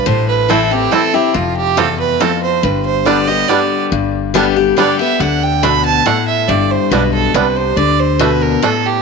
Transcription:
<<
  \new Staff \with { instrumentName = "Fiddle" } { \time 3/4 \key g \mixolydian \tempo 4 = 140 c''8 b'8 a'8 g'8 a'8 g'8 | f'8 g'8 a'8 b'8 a'8 c''8 | b'8 c''8 d''8 ees''8 d''8. r16 | \key g \major r2 d''8 e''8 |
fis''8 g''8 b''8 a''8 fis''8 e''8 | d''8 c''8 b'8 a'8 b'8 c''8 | d''8 c''8 b'8 bes'8 a'8 g'8 | }
  \new Staff \with { instrumentName = "Five-string banjo" } { \time 3/4 \key g \mixolydian r4 <a c' e'>8 r8 <a c' e'>8 r8 | r4 <a c' f'>8 r8 <a c' f'>8 r8 | r4 <g b d'>8 r8 <g b d'>8 r8 | \key g \major r4 <g b d'>8 r8 <g b d'>8 r8 |
r4 <a d'>8 r8 <a d'>8 r8 | r4 <g b d'>8 r8 <g b d'>8 r8 | r4 <a d'>8 r8 <a d'>8 r8 | }
  \new Staff \with { instrumentName = "Steel-string acoustic guitar" } { \clef bass \time 3/4 \key g \mixolydian << { r4 <e a c' e'>8 <c' e'>8 <e a c' e'>8 <c' e'>8 | r2. | r4 <d g b g'>8 <b g'>8 <d g b g'>4 | \key g \major r4 <d g b g'>8 <b g'>8 <d g b g'>8 <b g'>8 |
r2. | r2. | r2. | } \\ { a,2 r4 | f,4 e,4 f,4 | g,2 r4 | g,2 r4 |
d4 b,4 a,4 | g,4 b,4 c4 | d4 b,4 a,4 | } >> }
  \new Staff \with { instrumentName = "Upright bass" } { \clef bass \time 3/4 \key g \mixolydian a,,2. | f,,2. | g,,2. | \key g \major g,,2. |
d,2. | g,,4 b,,4 c,4 | d,2. | }
>>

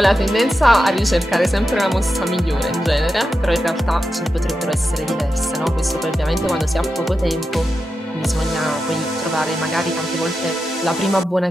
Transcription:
<<
  \new Staff \with { instrumentName = "Supersaw synth" } { \time 4/4 \key a \minor \tempo 4 = 128 <c' e' a' b' e''>8 <c' e' a' b' e''>8. <c' e' a' b' g''>8. <c' e' a' b' e''>8 r16 <c' e' a' b' d''>8. <c' e' a' b' e''>8 | <c' e' a' b' e''>8 <c' e' a' b' e''>8. <c' e' a' b' g''>8. <c' e' a' b' e''>8 r16 <c' e' a' b' d''>8. <c' e' a' b' e''>8 | <f' a' c''>8 <f' a' c''>8. <f' a' d''>8. <f' a' c''>8 r16 <f' a' c''>8. <f' a' c''>8 | <e' g' c''>8 <e' g' c''>8. <e' g' d''>8. <e' g' c''>8 r16 <e' g' a'>8. <e' g' c''>8 |
<c' e' a' b' e''>16 r4 r16 <c' e' a' b' e''>2~ <c' e' a' b' e''>8~ | <c' e' a' b' e''>1 | }
  \new Staff \with { instrumentName = "Felt piano" } { \time 4/4 \key a \minor <a c' e' b'>2~ <a c' e' b'>8. <a c' e' b'>4~ <a c' e' b'>16 | <a c' e' b'>2. <a c' e' b'>8 <a c' e' b'>8 | <a c' f' c''>2~ <a c' f' c''>8. <a c' f' c''>4~ <a c' f' c''>16 | <g c' e' c''>2~ <g c' e' c''>8 <g c' e' c''>4. |
<a c' e' b'>16 r4 r16 <a c' e' b'>2~ <a c' e' b'>8~ | <a c' e' b'>1 | }
  \new Staff \with { instrumentName = "String section" } { \time 4/4 \key a \minor <c a b'>1~ | <c a b'>1 | <f a c'>1 | <c e' g'>1 |
<a, a c' b'>1~ | <a, a c' b'>1 | }
  \new DrumStaff \with { instrumentName = "Drums" } \drummode { \time 4/4 <hh bd>16 hh16 hh16 hh16 <hh bd>16 hh16 hh16 hh16 <hh bd>16 hh16 hh16 hh16 <hh bd>16 hh16 hh16 hh16 | <hh bd>16 hh16 hh16 hh16 <hh bd>16 hh16 hh16 hh16 <hh bd>16 hh16 hh16 hh16 <hh bd>16 hh16 hh16 hh16 | <hh bd>16 hh16 hh16 hh16 <hh bd>16 hh16 hh16 hh16 <hh bd>16 hh16 hh16 hh16 <hh bd>16 hh16 hh16 hh16 | <hh bd>16 hh16 hh16 hh16 <hh bd>16 hh16 hh16 hh16 <hh bd>16 hh16 hh16 hh16 <hh bd>16 hh16 hh16 hh16 |
<bd sn>4 r8 <cymc bd>8 r4 r4 | r4 r4 r4 r4 | }
>>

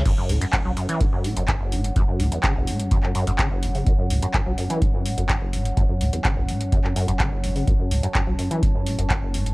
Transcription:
<<
  \new Staff \with { instrumentName = "Analog synth pad" } { \time 4/4 \key fis \minor \tempo 4 = 126 << { fis''1~ | fis''1~ | fis''1~ | fis''1 |
a''1 | } \\ { <fis cis' cis''>1~ | <fis cis' cis''>1~ | <fis cis' cis''>1~ | <fis cis' cis''>1~ |
<fis cis' cis''>1 | } >> }
  \new Staff \with { instrumentName = "Acid bass" } { \clef bass \time 4/4 \key fis \minor fis,16 fis,16 a,16 fis,16 fis,16 fis16 fis,16 e16 cis16 fis,16 a,16 fis,16 fis,16 fis,,16 a,16 fis,16 | fis,16 fis,16 a,16 e,16 cis16 fis,,16 a,16 fis,16 fis,16 fis,16 fis,16 fis,16 cis16 fis,,16 a,16 cis16 | fis,16 fis,16 a,16 fis,16 fis,16 fis16 fis,16 e16 cis16 fis,16 a,16 fis,16 fis,16 fis,,16 a,16 fis,16 | fis,16 fis,16 a,16 e,16 cis16 fis,,16 a,16 fis,16 fis,16 fis,16 fis,16 fis,16 cis16 fis,,16 a,16 cis16 |
fis,16 fis,16 a,16 fis,16 fis,16 fis16 fis,16 e16 cis16 fis,16 a,16 fis,16 fis,16 fis,,16 a,16 fis,16 | }
  \new Staff \with { instrumentName = "Sub bass" } { \clef bass \time 4/4 \key fis \minor fis,,16 r16 cis,16 r8 b,,16 r4 r16 fis,,4~ fis,,16 | fis,,16 r16 cis,16 r8 b,,16 r4 r16 fis,,4~ fis,,16 | fis,,16 r16 cis,16 r8 b,,16 r4 r16 fis,,4~ fis,,16 | fis,,16 r16 cis,16 r8 b,,16 r4 r16 fis,,4~ fis,,16 |
fis,,16 r16 cis,16 r8 b,,16 r4 r16 fis,,4~ fis,,16 | }
  \new DrumStaff \with { instrumentName = "Drums" } \drummode { \time 4/4 <cymc hh bd>8 hho16 hh16 <hc hh bd>8 hho16 hh16 <hh bd>8 hho16 hh16 <hc hh bd>8 hho16 hh16 | <hh bd>8 hho16 hh16 <hc hh bd>8 hho16 hh16 <hh bd>16 hc16 hho16 hh16 <hc hh bd>8 hho16 hho16 | <hh bd>8 hho16 hh16 <hc hh bd>8 hho16 hh16 <hh bd>8 hho16 hh16 <hc hh bd>8 hho16 hh16 | <hh bd>8 hho16 hh16 <hc hh bd>8 hho16 hh16 <hh bd>16 hc16 hho16 hh16 <hc hh bd>8 hho16 hho16 |
<hh bd>8 hho16 hh16 <hc hh bd>8 hho16 hh16 <hh bd>8 hho16 hh16 <hc hh bd>8 hho16 hh16 | }
>>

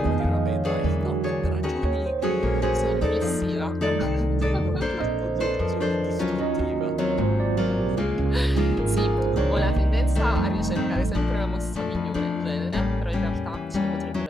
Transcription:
<<
  \new Staff \with { instrumentName = "Tine electric piano" } { \time 4/4 \key f \mixolydian \tempo 4 = 151 \tuplet 3/2 { ees''8 f''8 ees''8 } des''8 ces''8 bes'8 fis'8 r4 | r8 des''8 c''8 a'8 bes'8 c''8 aes'8 a'8~ | a'4 r2. | r8 ees''8 c''8 ces''8 bes'8 r4. |
ees''8 ges'8 bes'8 des''8 c''8 d''8 bes'8 g'8 | aes'8 des'8 f'8 aes'8 bes'8 aes'8 c''8 des''8 | ees''2. r4 | r1 |
r1 | }
  \new Staff \with { instrumentName = "Tine electric piano" } { \time 4/4 \key f \mixolydian <ees aes ces'>4. r8 <d fis gis>4. r8 | r4. <f ges aes des'>8 r2 | r4. <ees g a>8 r2 | r8 <c' d'>4. r2 |
<ges des' f'>8 r4. <ges bes c' f'>4. r8 | r4. <f bes ees'>8 r2 | <ees bes d''>2 <g a ees'>8 r4. | r1 |
r1 | }
  \new Staff \with { instrumentName = "Nylon-string guitar" } { \time 4/4 \key f \mixolydian << { <ces' ees' aes'>4. <d' aes' des''>4. <d' gis' cis''>8 r8 | <des' ges' aes'>4 r8 <des' ges' aes'>4 <des' ges' aes'>4 <ees' a' d''>8~ | <ees' a' d''>4. <ees' a' d''>4. <ees' a' d''>8 r8 | <d' a' c''>4. <d' a' c''>4 <d' a' c''>4 <ges des' f'>8~ |
<ges des' f'>4. <ges c' f'>4. <ges c' f'>4 | <aes bes f'>4. <aes bes f'>4 <aes bes f'>4 <ees bes d'>8~ | <ees bes d'>4. <ees a c'>4. <ees a c'>8 r8 | <f a d'>4. <f a d'>4 <f a d'>4. |
<g bes cis'>8 r8 <g bes cis'>4. <g bes cis'>4 <ges cis' e'>8 | } \\ { f2 e2 | ees2 bes2 | f2 c2 | bes2 f2 |
ees2 aes,2 | des2 aes,2 | c2 f,2 | bes,2 f,2 |
a,2 e2 | } >> }
  \new Staff \with { instrumentName = "Upright bass" } { \clef bass \time 4/4 \key f \mixolydian f,8 f,4. e,4. e,8 | ees,8 ees,4. bes,,4. ees,8 | f,8 f,4. c,4. f,8 | bes,,8 bes,,4. f,4. d,8 |
ees,8 ees,4. aes,,4. bes,,8 | des,8 des,4. aes,,4. des,8 | c,8 c,4. f,8 f,,8 g,,8 a,,8 | bes,,4. f,8 f,8 f,4. |
a,,4. e,8 e,8 e,4. | }
>>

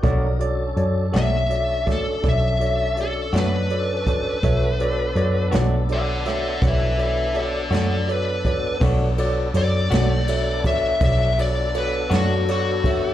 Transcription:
<<
  \new Staff \with { instrumentName = "Lead electric guitar" } { \time 12/8 \key b \minor \tempo 4. = 55 r4. e''4 a'8 e''4 a'8 b'4.~ | b'4. r8 <d'' fis''>8 <d'' fis''>8 <b' e''>8 <b' e''>8 <a' d''>8 <a' d''>8 b'4 | r4 d''4. e''8 e''8 d''8 b'8 fis'8 fis'4 | }
  \new Staff \with { instrumentName = "Tine electric piano" } { \time 12/8 \key b \minor <fis' a' cis'' d''>8 <fis' a' cis'' d''>8 <fis' a' cis'' d''>8 <fis' a' cis'' d''>8 <fis' a' cis'' d''>8 <fis' a' cis'' d''>8 <fis' a' cis'' d''>8 <fis' a' cis'' d''>8 <fis' a' cis'' d''>8 <fis' a' cis'' d''>8 <fis' a' cis'' d''>8 <fis' a' cis'' d''>8 | <fis' a' cis'' e''>8 <fis' a' cis'' d''>8 <fis' a' cis'' d''>8 <fis' a' cis'' d''>8 <fis' a' cis'' d''>8 <fis' a' cis'' e''>8 <fis' a' cis'' d''>8 <fis' a' cis'' d''>8 <fis' a' cis'' d''>8 <fis' a' cis'' d''>8 <fis' a' cis'' d''>8 <fis' a' cis'' d''>8 | <fis' a' cis'' d''>8 <fis' a' cis'' d''>8 <fis' a' cis'' d''>8 <fis' a' cis'' d''>8 <fis' a' cis'' e''>8 <fis' a' cis'' d''>8 <fis' a' cis'' d''>8 <fis' a' cis'' d''>8 <fis' a' cis'' d''>8 <fis' a' cis'' d''>8 <fis' a' cis'' d''>8 <fis' a' cis'' e''>8 | }
  \new Staff \with { instrumentName = "Tonewheel organ" } { \time 12/8 \key b \minor <d' dis' ais'>8 <cis' d' a'>1~ <cis' d' a'>4. | <b d' a'>1. | <b d' a'>1. | }
  \new Staff \with { instrumentName = "Clean electric guitar" } { \time 12/8 \key b \minor <b, a d' fis'>8 r4 <b, a d' fis'>8 r2 r8 <b, a d' fis'>8 r4 | r4. <b, a d' fis'>8 r2 r8 <b, a d' fis'>8 r4 | <b, a d' fis'>8 r4 <b, a d' fis'>8 r2 r8 <b, a d' fis'>8 r4 | }
  \new Staff \with { instrumentName = "Fingered electric bass" } { \clef bass \time 12/8 \key b \minor b,,4 fis,8 b,,4. b,,4. fis,4. | b,,4 fis,8 b,,4. b,,4. fis,4. | b,,4 fis,8 b,,4. b,,4. fis,4. | }
  \new DrumStaff \with { instrumentName = "Drums" } \drummode { \time 12/8 <hh bd>8 hh8 hh8 <hh sn>8 hh8 <hh bd sn>8 <hh bd>8 hh8 hh8 <hh sn>8 hh8 <hh bd>8 | <hh bd>8 hh8 hh8 <hh sn>8 hh8 <hh sn>8 <hh bd>8 hh8 hh8 <hh sn>8 hh8 <hh bd>8 | <bd cymr>8 cymr8 cymr8 <cymr sn>8 cymr8 <bd cymr>8 <bd cymr>8 cymr8 cymr8 <cymr sn>8 cymr8 <bd cymr>8 | }
>>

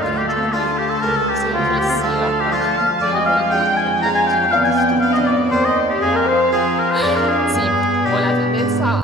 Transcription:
<<
  \new Staff \with { instrumentName = "Violin section" } { \time 3/4 \key d \phrygian \tempo 4 = 120 f''4 a''2 | g''4 f''4 a''4 | \key g \phrygian aes''4 g''4 f''4 | d''4 d''2 |
f''2 f''4 | d''2~ d''8 r8 | }
  \new Staff \with { instrumentName = "Oboe" } { \time 3/4 \key d \phrygian f'16 g'16 a'8 f'8 g'16 a'16 bes'16 a'16 g'8 | f'8 g'16 f'16 a'8. g'16 f'8 f''8 | \key g \phrygian d''16 ees''16 f''8 g''8 aes''8 bes''16 aes''16 g''8 | f''16 aes''16 g''8 f''16 ees''16 d''8 c''16 ees''16 r16 g'16 |
aes'16 bes'16 c''8 aes'8 bes'16 c''16 d''16 bes'16 aes'8 | aes'4 g'4 r4 | }
  \new Staff \with { instrumentName = "Violin section" } { \time 3/4 \key d \phrygian f'16 g'16 a'8 f'8 g'16 a'16 bes'16 a'16 g'8 | f'8 g'16 f'16 a'8. g'16 f'8 f''8 | \key g \phrygian d''16 ees''16 f''8 g''8 aes''8 bes''16 aes''16 g''8 | f''16 aes''16 g''8 f''16 ees''16 d''8 c''16 ees''16 r16 g'16 |
aes'16 bes'16 c''8 aes'8 bes'16 c''16 d''16 bes'16 aes'8 | aes'4 g'4 r4 | }
  \new Staff \with { instrumentName = "Harpsichord" } { \time 3/4 \key d \phrygian r4 <a d' f'>4 <a e'>4 | r4 <a d' f'>4 <a d' f'>4 | \key g \phrygian r4 <aes d' f'>4 <aes d' f'>4 | r4 <b d'>4 <c' g'>4 |
r4 <aes c' f'>4 <aes d' f'>4 | r4 <b d'>4 <b d'>4 | }
  \new Staff \with { instrumentName = "Harpsichord" } { \clef bass \time 3/4 \key d \phrygian d,2 cis,4 | d,2. | \key g \phrygian f,2.~ | f,2 ees,4 |
f,4 f4 f,4 | g,4 b,4 aes,4 | }
  \new Staff \with { instrumentName = "Viola section" } { \time 3/4 \key d \phrygian a2. | f2. | \key g \phrygian aes2. | b2 c'4 |
c'4 c'4 d'4 | b4 b4. r8 | }
  \new Staff \with { instrumentName = "Cello section" } { \clef bass \time 3/4 \key d \phrygian d,2 cis,4 | d,2. | \key g \phrygian f,2.~ | f,2 ees,4 |
f,4 f4 f,4 | g,4 b,4 aes,4 | }
>>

